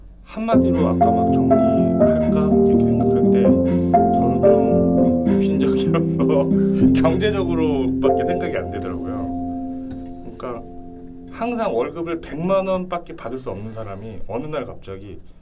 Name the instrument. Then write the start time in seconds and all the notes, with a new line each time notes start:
felt piano
0.52 F2 C5
0.79 F3
1.01 A3 A4 F5
1.28 C3
1.51 A3 A4 E5
1.77 F3
2.00 D#2 D#5
2.28 G3
2.51 A#3 G4
2.73 A#2
2.99 A#3 G4
3.23 G3
3.45 F2 C5
3.71 F3
3.94 A3 A4 F5
4.18 C3
4.43 A3 A4 D5
4.71 F3
4.97 E2 C5
5.27 G3
5.55 C4 G4
5.86 E3
6.19 C4 G4
6.51 G3
6.80 F2 C3
8.04 A4 C5
8.09 F5